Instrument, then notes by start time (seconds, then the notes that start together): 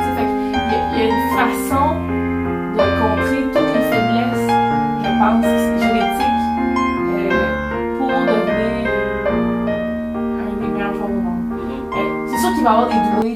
grand piano
Already playing: F2 C4 G#4 F5 G#5
0.17 G#3 C4 G#4
0.53 E2 G5
0.69 G#5
0.93 C4 A#4
1.10 A#5
1.31 G3 C4 A#4 C6
1.70 F2
2.08 C4 G#4
2.44 F3 C4 G#4
2.79 F2 D5
3.17 C4 A4 C5
3.56 D#3 C4 A4 D5
3.74 D#5
3.92 A#2 F5
4.33 A#3 A#4
4.49 G#5
4.70 D3 A#3 A#4
5.04 D#2 G5
5.43 A#3 A#4 D#5
5.81 G3 A#3 A#4 F5
6.00 G5
6.20 D#2 G#5
6.57 C4 F4
6.76 C6
6.96 F3 C4 F4
7.30 D2 C5
7.71 A#3 F4 A#4
8.09 F3 A#3 F4 C5
8.27 D5
8.47 C2 D#5
8.85 G#3 G#4 C5
9.26 A#1 F3 A#3 G#4 D5
9.67 D#2 D#5
10.14 A#3 G4
10.60 D#3 A#3 G4
11.07 D#2
11.51 A#3 G4
11.92 D#3 A#3 G4 C6
12.33 D#2 A#5
12.74 A#3 D#4
12.91 G#5
13.11 G3 A#3 D#4